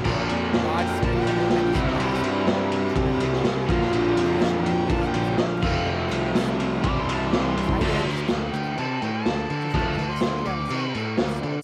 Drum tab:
CC |x---------------|----------------|--------------x-|----------------|
RD |--x-x-x-x-x-x-x-|x-x-x-x-x-x-x-x-|x-x-x-x-x-x-x---|--x-x-x-x-x-x-x-|
SD |----o------oo--o|----o------oo--o|----o-------o---|----o-------o---|
BD |o-------o-----o-|--------o-----o-|--------o-----o-|--------o------o|

CC |x-x-x-x-x-x-x-x-|x-x-x-x-x-x-x-x-|
RD |----------------|----------------|
SD |----o-------o---|----o-------o---|
BD |o---------------|o---------------|